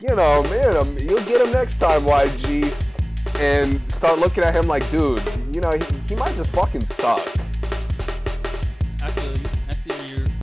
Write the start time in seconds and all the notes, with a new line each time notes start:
0.08 A1, kick, ride
0.26 ride
0.36 snare
0.45 snare, ride
0.63 kick, ride
0.72 E1, snare
0.81 kick, ride
0.99 E1, ride
1.08 snare
1.17 snare, ride
1.27 snare
1.35 snare, ride
1.45 snare, ride
1.53 A1, kick, ride
1.72 ride
1.81 snare
1.90 snare, ride
1.99 ride
2.08 kick, ride
2.17 E1, snare
2.26 snare, ride
2.44 E1, snare, ride
2.62 snare, ride
2.72 snare
2.81 A1, kick, ride
2.99 A1, kick, ride
3.17 ride
3.26 snare
3.35 snare, ride
3.53 kick, ride
3.63 E1, snare
3.72 kick, ride
3.90 E1, ride
4.08 snare, ride
4.17 snare
4.26 kick, ride
4.44 A1, ride
4.54 snare
4.63 kick, ride
4.81 snare, ride
4.90 ride
4.99 kick, ride
5.08 E1
5.17 snare, ride
5.27 snare, ride
5.35 E1
5.54 ride
5.63 kick, ride
5.72 A1, ride
5.81 snare, ride
5.90 A1, kick, ride
6.08 ride
6.17 snare
6.26 snare, ride
6.44 kick, ride
6.54 E1, snare
6.63 kick, ride
6.81 E1, ride
6.91 snare
6.99 snare, ride
7.09 snare
7.17 snare, ride
7.27 snare, ride
7.35 A1, kick, ride
7.54 ride
7.63 snare
7.72 snare, ride
7.81 ride
7.90 kick, ride
7.99 E1, snare
8.08 snare, ride
8.26 E1, snare, ride
8.45 snare, ride
8.54 snare
8.63 A1, kick, ride
8.81 A1, kick, ride
8.99 ride
9.08 snare
9.17 snare, ride
9.35 kick, ride
9.45 E1, snare
9.53 kick, ride
9.72 E1, ride
9.90 snare, ride
9.99 snare
10.08 ride
10.17 kick
10.26 A1, kick, ride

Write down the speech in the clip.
you know, man? Um, you'll get him next time, YG, and start looking at him like, dude, you know, he, he might just fucking suck. I feel you. I see where you're.